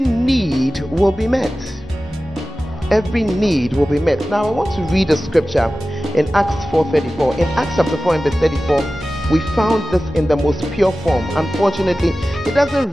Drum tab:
CC |----------------|----------------|----------------|----------------|
HH |x-x-x-x-x-x-x-x-|x-x-x-x-x-x-x-x-|x-x-x-x-x-x-x-x-|x-x-x-x---------|
SD |----o-------o---|----o-------o---|----o-o-----o---|----o---o-o-oooo|
BD |o-o-----o-o-----|o-----o-o-o-----|o-o-----o-o-----|o-----o-o-------|

CC |x---------------|----------------|----------------|
HH |--x-x-x-x-x-x-o-|x-x-x-x-x-x-x-o-|x-x-x-x-x-x-x-o-|
SD |----o-------o---|----o-------o---|----o-o-----o---|
BD |o-------o-o-----|o-o---o-o-o-----|o-------o-o-----|